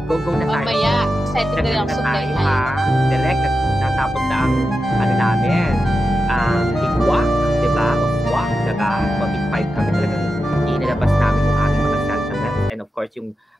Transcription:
0.00 0.29 A1 medium
0.00 0.29 A2 medium
0.00 0.28 D3 medium
0.00 0.28 F#3 soft
0.00 0.29 A3 soft
0.00 0.30 F#4 medium
0.09 0.60 A4 medium
0.32 0.54 D2 medium
0.32 0.54 D3 medium
0.32 0.54 F#3 medium
0.32 0.54 A3 medium
0.32 0.54 F#4 medium
0.60 0.66 C#5 medium
0.73 1.31 D5 medium
0.83 1.55 G1 medium
0.83 1.57 G1 medium
0.83 1.56 G2 medium
0.83 1.56 D3 medium
0.83 1.56 G3 medium
0.83 1.57 B3 medium
0.88 1.58 G4 medium
1.36 1.59 D#5 medium
1.59 2.32 D2 medium
1.59 2.33 D3 medium
1.59 2.32 G3 soft
1.59 2.33 B3 soft
1.59 2.33 G4 medium
1.65 1.75 F5 medium
1.88 2.59 G5 medium
2.35 2.57 G1 medium
2.35 2.57 G2 medium
2.35 2.57 D3 medium
2.35 2.57 G3 medium
2.35 2.57 B3 soft
2.35 2.57 G4 medium
2.65 2.70 F5 medium
2.77 4.12 G5 medium
2.85 3.59 C2 medium
2.85 3.60 C2 medium
2.85 3.60 C3 medium
2.85 3.59 D#3 medium
2.85 3.59 G3 medium
2.85 3.60 C4 medium
2.85 3.61 G4 medium
3.61 4.36 G1 medium
3.61 4.37 G1 medium
3.61 4.36 G2 medium
3.61 4.35 D#3 soft
3.61 4.36 G3 soft
3.61 4.37 C4 soft
3.66 4.38 G4 medium
4.16 4.63 C4 medium
4.16 4.63 C6 medium
4.40 4.61 C2 medium
4.40 4.62 C2 medium
4.40 4.62 C3 medium
4.40 4.62 D#3 medium
4.40 4.62 G3 soft
4.40 4.62 C4 soft
4.40 4.62 G4 medium
4.67 4.72 G#3 medium
4.71 4.76 G#5 medium
4.79 5.39 G3 medium
4.79 5.47 G5 medium
4.90 5.64 A#1 medium
4.90 5.65 A#2 medium
4.90 5.64 D3 medium
4.90 5.64 G3 medium
4.90 5.65 A#3 soft
4.94 5.66 F4 medium
5.43 5.67 F3 medium
5.48 5.72 F5 medium
5.66 6.40 F1 medium
5.66 6.41 F1 medium
5.66 6.41 F2 medium
5.66 6.40 D3 medium
5.66 6.41 G3 soft
5.66 5.80 G#3 medium
5.66 6.42 A#3 soft
5.66 6.42 F4 medium
5.72 5.83 G#5 medium
5.81 6.29 G3 medium
5.81 6.36 G5 medium
6.34 6.69 F3 medium
6.34 6.70 F5 medium
6.44 6.66 A#1 medium
6.44 6.67 A#1 medium
6.44 6.67 A#2 medium
6.44 6.67 D3 medium
6.44 6.67 G3 medium
6.44 6.67 A#3 medium
6.44 6.67 F4 medium
6.72 6.95 D#3 medium
6.72 6.97 D#5 medium
6.77 6.81 G1 soft
6.77 6.83 G1 soft
6.81 6.86 G#1 soft
6.81 6.90 G#1 medium
6.86 6.92 A1 medium
6.86 6.96 A1 medium
6.93 7.67 A#1 medium
6.93 7.69 A#1 medium
6.93 7.69 A#2 medium
6.93 7.68 D3 medium
6.93 8.19 D3 medium
6.93 7.69 G3 medium
6.97 7.69 A#3 medium
6.97 7.70 F4 medium
6.97 8.29 D5 medium
7.70 8.43 A#1 medium
7.70 8.45 A#1 medium
7.70 8.45 A#2 medium
7.70 8.44 D3 medium
7.70 8.45 G3 soft
7.70 8.45 A#3 soft
7.75 8.46 F4 medium
8.24 8.71 A#3 medium
8.24 8.72 A#5 medium
8.48 8.70 A#1 medium
8.48 8.71 A#1 medium
8.48 8.71 A#2 medium
8.48 8.70 D3 medium
8.48 8.70 G3 medium
8.48 8.70 A#3 medium
8.48 8.71 F4 medium
8.74 8.86 G#3 medium
8.78 8.88 G#5 medium
8.88 9.47 G3 medium
8.88 9.53 G5 medium
8.97 9.71 D2 medium
8.97 9.72 D2 medium
8.97 9.72 D3 medium
8.97 9.71 F3 medium
8.97 9.72 F4 medium
9.52 9.63 F3 medium
9.52 9.64 F5 medium
9.74 10.48 G#1 medium
9.74 10.48 G#2 medium
9.74 10.47 D3 medium
9.74 10.48 F3 soft
9.74 9.87 G#3 medium
9.74 10.49 G#3 medium
9.78 10.49 F4 medium
9.78 9.89 G#5 medium
9.88 10.35 F3 medium
9.93 10.38 F5 medium
10.38 10.74 D3 medium
10.43 10.77 D5 medium
10.52 10.73 D2 medium
10.52 10.74 D2 medium
10.52 10.74 D3 medium
10.52 10.74 F3 medium
10.52 10.74 G#3 medium
10.52 10.74 F4 medium
10.75 10.87 C3 medium
10.84 10.90 E1 soft
10.84 10.90 E2 soft
10.84 10.94 C5 medium
10.90 10.96 F1 soft
10.90 10.96 F2 medium
10.96 11.02 F#1 medium
10.96 11.03 F#2 medium
11.01 11.75 G1 medium
11.01 11.76 G1 medium
11.01 11.76 G2 medium
11.01 12.25 D3 medium
11.01 11.74 D3 medium
11.01 11.75 G3 medium
11.01 11.76 B3 medium
11.05 11.76 G4 medium
11.05 12.28 D5 medium
11.76 12.52 D2 medium
11.76 11.77 D3 medium
11.76 12.52 D3 medium
11.76 12.51 G3 soft
11.76 12.52 B3 soft
11.81 12.53 G4 medium
12.30 12.70 B2 soft
12.30 12.70 B4 medium
12.56 12.70 G1 medium
12.56 12.70 G2 medium
12.56 12.70 D3 medium
12.56 12.70 G3 medium
12.56 12.70 B3 soft
12.56 12.70 G4 medium

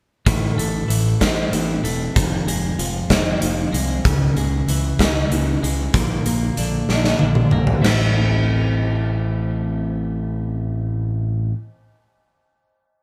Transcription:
0.26 0.50 A1 medium
0.26 1.85 A2 medium
0.26 kick loud
0.26 closed hi-hat medium
0.58 0.82 A1 medium
0.58 1.83 A3 medium
0.58 closed hi-hat medium
0.88 1.14 A1 medium
0.88 1.52 E3 medium
0.88 closed hi-hat medium
1.20 1.45 A1 medium
1.20 2.16 C4 medium
1.20 kick medium
1.20 snare medium
1.20 closed hi-hat medium
1.53 1.77 A1 medium
1.53 2.16 E3 medium
1.53 closed hi-hat medium
1.84 2.08 E1 medium
1.84 2.16 A3 medium
1.84 closed hi-hat medium
2.16 2.40 F1 medium
2.16 3.73 F2 medium
2.16 kick loud
2.16 closed hi-hat medium
2.47 2.71 F1 medium
2.47 3.71 G#3 medium
2.47 closed hi-hat medium
2.79 3.03 F1 medium
2.79 3.40 F3 medium
2.79 closed hi-hat medium
3.10 3.34 F1 medium
3.10 4.05 C4 medium
3.10 kick medium
3.10 snare loud
3.10 closed hi-hat medium
3.41 3.66 F1 medium
3.41 4.05 F3 medium
3.41 closed hi-hat medium
3.73 3.97 C2 medium
3.73 4.05 G#3 medium
3.73 closed hi-hat medium
4.05 4.29 C#2 medium
4.05 5.62 C#3 medium
4.05 kick loud
4.05 closed hi-hat medium
4.36 4.60 C#2 medium
4.36 5.62 G#3 medium
4.36 closed hi-hat medium
4.67 4.91 C#2 medium
4.67 5.31 E3 medium
4.67 closed hi-hat medium
4.99 5.23 C#2 medium
4.99 5.95 C#4 medium
4.99 kick medium
4.99 snare medium
4.99 closed hi-hat medium
5.31 5.55 C#2 medium
5.31 5.95 E3 medium
5.31 closed hi-hat medium
5.63 5.87 C#2 medium
5.63 5.94 G#3 medium
5.63 closed hi-hat medium
5.94 6.18 A#1 medium
5.94 7.52 A#2 medium
5.94 kick loud
5.94 closed hi-hat medium
6.26 6.49 A#1 medium
6.26 7.51 A#3 medium
6.26 closed hi-hat medium
6.57 6.81 A#1 medium
6.57 7.20 D3 medium
6.57 closed hi-hat medium
6.89 7.12 A#1 medium
6.89 7.84 D4 medium
6.89 snare soft
7.04 snare medium
7.19 7.45 A#1 medium
7.19 7.82 D3 medium
7.19 high tom medium
7.35 mid tom medium
7.51 7.76 A#1 medium
7.51 7.83 A#3 medium
7.51 mid tom medium
7.67 floor tom medium
7.82 11.52 A1 medium
7.82 11.52 A2 medium
7.82 11.53 E3 medium
7.82 11.54 A3 medium
7.82 11.55 C4 loud
7.82 snare medium
7.82 crash medium
7.86 11.56 E4 loud

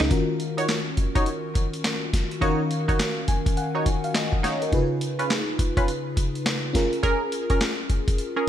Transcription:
0.00 0.08 C#2 loud
0.00 0.10 C#4 medium
0.00 0.08 D#4 medium
0.00 0.11 F4 medium
0.00 0.13 G#4 medium
0.00 0.12 A#4 loud
0.00 snare medium
0.00 closed hi-hat soft
0.10 2.37 D#3 medium
0.10 2.38 C#4 medium
0.10 2.38 F4 medium
0.10 2.38 F#4 medium
0.10 2.38 A#4 medium
0.10 kick loud
0.10 closed hi-hat medium
0.40 closed hi-hat medium
0.57 0.71 D#4 medium
0.57 0.71 F#4 medium
0.57 0.71 C#5 medium
0.57 closed hi-hat medium
0.69 snare loud
0.69 clap medium
0.69 closed hi-hat medium
0.97 kick medium
0.97 closed hi-hat medium
1.15 1.29 D#4 medium
1.15 1.29 F#4 medium
1.15 1.29 C#5 medium
1.15 kick loud
1.15 closed hi-hat medium
1.26 closed hi-hat medium
1.55 kick medium
1.55 closed hi-hat medium
1.73 closed hi-hat soft
1.84 snare loud
1.84 clap medium
1.84 closed hi-hat medium
2.13 kick medium
2.13 snare medium
2.13 closed hi-hat medium
2.31 closed hi-hat soft
2.41 4.68 D#3 medium
2.41 4.68 C#4 medium
2.41 2.61 D#4 medium
2.41 2.61 F#4 medium
2.41 4.69 F#4 medium
2.41 4.12 A#4 medium
2.41 2.61 C#5 loud
2.41 4.03 F5 medium
2.41 kick loud
2.41 closed hi-hat medium
2.71 closed hi-hat medium
2.88 3.02 D#4 medium
2.88 3.02 F#4 medium
2.88 3.02 C#5 medium
2.88 kick medium
2.88 closed hi-hat medium
2.99 snare loud
2.99 clap medium
2.99 closed hi-hat medium
3.28 3.55 G#5 medium
3.28 kick medium
3.28 closed hi-hat medium
3.46 kick loud
3.46 closed hi-hat medium
3.57 4.01 F#5 medium
3.57 closed hi-hat medium
3.75 3.88 D#4 medium
3.75 3.88 F#4 medium
3.75 3.89 C#5 medium
3.86 kick medium
3.86 closed hi-hat medium
4.04 4.14 F5 medium
4.04 closed hi-hat soft
4.14 4.69 D#5 medium
4.14 snare loud
4.14 clap medium
4.14 closed hi-hat medium
4.33 kick medium
4.43 4.63 D#4 medium
4.43 4.63 F#4 medium
4.43 4.63 C#5 medium
4.43 4.61 C#5 medium
4.43 snare medium
4.43 closed hi-hat medium
4.62 4.89 A#4 medium
4.62 closed hi-hat soft
4.72 6.70 C#3 medium
4.72 6.70 D#4 medium
4.72 6.71 F4 medium
4.72 6.71 G#4 medium
4.72 6.71 B4 medium
4.72 kick loud
4.72 closed hi-hat medium
5.01 closed hi-hat medium
5.19 5.33 C#4 medium
5.19 5.33 F4 medium
5.19 5.33 B4 medium
5.19 closed hi-hat medium
5.30 snare loud
5.30 clap medium
5.30 closed hi-hat medium
5.59 kick medium
5.59 closed hi-hat medium
5.77 5.90 C#4 medium
5.77 5.91 F4 medium
5.77 5.91 B4 medium
5.77 kick loud
5.77 closed hi-hat medium
5.88 closed hi-hat medium
6.17 kick medium
6.17 closed hi-hat medium
6.35 closed hi-hat soft
6.46 snare loud
6.46 clap medium
6.46 closed hi-hat medium
6.73 8.44 C#4 medium
6.73 8.44 F4 medium
6.73 8.44 G#4 medium
6.73 8.45 A#4 medium
6.73 kick medium
6.73 snare medium
6.73 closed hi-hat medium
6.93 closed hi-hat soft
7.03 7.23 C#4 medium
7.03 7.23 G#4 medium
7.03 7.23 A#4 loud
7.03 kick loud
7.03 closed hi-hat medium
7.32 closed hi-hat medium
7.50 7.64 C#4 medium
7.50 7.64 G#4 medium
7.50 7.64 A#4 medium
7.50 kick medium
7.50 closed hi-hat medium
7.61 snare loud
7.61 clap medium
7.61 closed hi-hat medium
7.90 kick medium
7.90 closed hi-hat medium
8.08 kick loud
8.08 closed hi-hat medium
8.18 closed hi-hat medium
8.36 8.49 C#4 medium
8.36 8.49 G#4 medium
8.36 8.49 A#4 medium

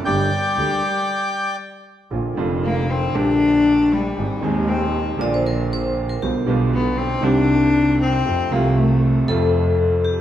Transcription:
0.05 0.27 G1 medium
0.05 0.28 G1 medium
0.05 0.27 G2 medium
0.05 0.27 D3 medium
0.05 0.27 G3 medium
0.05 1.56 G3 medium
0.05 0.27 A#3 medium
0.05 0.27 G4 medium
0.05 1.56 D5 medium
0.05 1.56 G5 medium
0.57 0.79 D2 medium
0.57 0.79 D3 medium
0.57 0.79 G3 soft
0.57 0.79 A#3 soft
0.57 0.79 G4 soft
2.11 2.33 A#1 medium
2.11 2.33 A#2 soft
2.11 2.33 D3 soft
2.11 2.33 F3 soft
2.11 2.33 A#3 soft
2.11 2.33 F4 soft
2.35 3.11 F1 medium
2.35 3.11 F2 medium
2.35 3.10 D3 medium
2.35 3.10 F3 medium
2.35 3.11 A#3 medium
2.39 3.12 F4 medium
2.64 2.91 A#3 medium
2.90 3.17 C4 medium
3.13 4.12 A#1 medium
3.13 4.12 A#2 medium
3.13 4.11 D3 medium
3.13 4.12 G3 medium
3.13 4.12 A#3 medium
3.13 3.93 D4 loud
3.13 4.13 G4 medium
3.92 4.45 G3 medium
4.16 4.38 G#1 soft
4.16 4.39 G#1 medium
4.16 4.38 G#2 soft
4.16 4.38 D#3 soft
4.16 4.39 G#3 soft
4.16 4.38 C4 soft
4.16 4.39 G#4 soft
4.41 5.16 D#1 medium
4.41 5.16 D#2 medium
4.41 5.15 D#3 medium
4.41 5.15 G#3 medium
4.41 4.69 G#3 medium
4.41 5.16 C4 medium
4.41 5.17 G#4 medium
4.68 5.19 C4 medium
5.17 6.16 A#1 medium
5.17 6.17 A#1 medium
5.17 6.16 A#2 medium
5.17 6.15 D3 medium
5.17 6.16 F3 medium
5.17 6.17 A#3 medium
5.21 6.17 F4 medium
5.21 5.34 D5 medium
5.34 5.40 C5 medium
5.47 5.72 A#4 medium
5.73 6.11 C5 medium
6.09 6.21 A#4 medium
6.22 6.44 B1 medium
6.22 6.44 B2 medium
6.22 6.44 D3 soft
6.22 6.44 G3 soft
6.22 6.44 B3 soft
6.22 6.44 F4 soft
6.22 6.58 G4 medium
6.46 7.20 B1 medium
6.46 7.20 B2 medium
6.46 7.19 D3 medium
6.46 7.20 G3 medium
6.46 7.21 B3 medium
6.46 7.21 F4 medium
6.74 6.99 B3 medium
6.98 7.25 C4 medium
7.21 8.20 C2 medium
7.21 8.21 C2 loud
7.21 8.20 C3 medium
7.21 8.20 D#3 medium
7.21 8.20 G3 medium
7.21 8.21 C4 medium
7.21 8.00 D4 loud
7.21 8.21 G4 medium
8.01 8.53 C4 medium
8.25 8.47 F2 soft
8.25 8.48 F2 medium
8.25 8.47 C3 soft
8.25 8.47 F3 medium
8.25 8.48 A3 soft
8.25 8.48 F4 soft
8.50 9.25 C2 medium
8.50 8.51 C3 medium
8.50 9.25 C3 medium
8.50 9.25 F3 medium
8.50 9.26 A3 medium
8.50 8.79 A#3 medium
8.50 9.26 F4 medium
8.77 9.29 A3 medium
9.26 10.21 F2 medium
9.26 10.21 C3 medium
9.26 10.21 F3 medium
9.26 10.21 A3 medium
9.26 10.02 A4 medium
9.31 10.21 F4 medium
10.04 10.21 G4 medium

